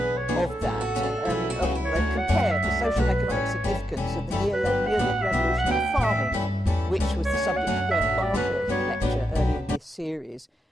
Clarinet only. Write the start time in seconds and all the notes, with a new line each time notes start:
Already playing: B4
0.17 C#5
0.49 A4
1.84 C#5
2.18 F#5
2.51 E5
2.84 D5
3.00 B4
3.32 C#5
4.53 B4
4.87 F#5
5.22 E5
5.58 F#5
5.71 G5
6.04 E5
7.25 C#5
7.57 F#5
7.91 E5
8.22 D5
8.36 B4
8.71 C#5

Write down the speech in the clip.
of that. Um, of, well, they've compared the social and economic significance of the Neolithic revolution in farming, which was the subject of Graeme Barker's lecture early in this series,